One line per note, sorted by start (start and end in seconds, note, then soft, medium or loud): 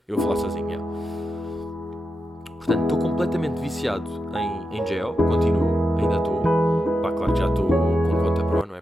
0.16 2.64 E2 soft
0.16 2.64 E3 medium
0.16 2.63 G#3 soft
0.16 2.64 E4 soft
0.16 2.65 B4 medium
2.67 5.15 E2 medium
2.67 5.15 E3 medium
2.67 5.14 G#3 medium
2.67 5.16 B3 medium
2.67 5.15 E4 medium
4.35 4.74 G#5 soft
4.77 5.16 A#4 soft
4.77 5.16 C#5 soft
5.18 7.65 E2 soft
5.18 6.18 E2 medium
5.18 7.65 E3 soft
5.18 5.52 G#3 medium
5.18 6.40 B3 soft
5.18 5.52 E4 medium
5.18 6.44 G#4 medium
5.18 5.52 B4 medium
5.60 5.88 G#3 soft
5.60 5.88 E4 soft
5.60 5.88 A#4 medium
6.02 6.57 G#3 soft
6.02 6.57 E4 soft
6.02 6.44 B4 medium
6.44 6.77 E3 medium
6.44 7.66 G#4 soft
6.44 6.85 B4 medium
6.85 7.13 G#3 soft
6.85 7.13 E4 soft
6.85 7.13 B4 medium
7.26 7.60 B1 medium
7.26 7.82 G#3 soft
7.26 7.82 E4 soft
7.26 7.83 B4 medium
7.69 8.61 E2 medium
7.69 8.61 E2 soft
7.69 8.61 E3 soft
7.69 8.61 G#4 medium
7.69 8.56 C#5 medium
8.11 8.38 G#3 soft
8.11 8.38 E4 soft
8.11 8.39 B4 soft
8.52 8.61 G#3 soft
8.52 8.61 E4 soft
8.52 8.61 B4 medium